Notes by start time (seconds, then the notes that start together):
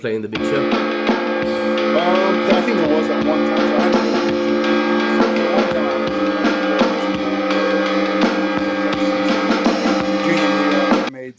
0.33 A3 D4, kick, ride
0.38 F4 C5
0.55 ride
0.71 snare, ride
0.91 ride
1.07 snare, ride
1.26 A3 D4 F4 C5, ride
1.42 kick, ride
1.61 A3 D4 F4 C5
1.78 ride
1.98 ride
2.11 A3 D4, ride
2.16 F4 C5
2.34 ride
2.50 snare, ride
2.85 kick, ride
3.19 A3 D4, kick, ride
3.23 F4 C5
3.57 snare, ride
3.78 snare
3.92 snare, open hi-hat
4.11 A3 D4 F4 C5, snare
4.28 kick, ride
4.47 A3 D4 F4 C5, ride
4.64 ride
4.97 A3 D4, ride
5.02 F4 C5
5.20 snare
5.36 ride
5.57 snare
5.71 kick, ride
5.91 ride
6.05 G3 D4, kick, ride
6.09 D#4 C5
6.26 ride
6.44 snare, ride
6.63 ride
6.79 snare, ride
6.97 G3 D4 D#4 C5, ride
7.14 kick, ride
7.33 G3 D4 D#4 C5
7.50 ride
7.70 ride
7.83 G3 D4, ride
7.88 D#4 C5
8.05 ride
8.21 snare, ride
8.57 kick, ride
8.90 G3 D4, kick, ride
8.95 D#4 C5
9.28 snare, ride
9.49 snare
9.64 snare, open hi-hat
9.83 G3 D4 D#4 C5, snare
10.00 kick, ride
10.19 G3 D4 D#4 C5, ride
10.37 ride
10.71 G3 D4 D#4 C5, ride
10.91 snare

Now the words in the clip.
play in the big show? Um, I think there was at one time. So I had a really good junior year. So for a long time, I was I was very much a role player, and then I had kind of a breakout season. Junior year, I think I made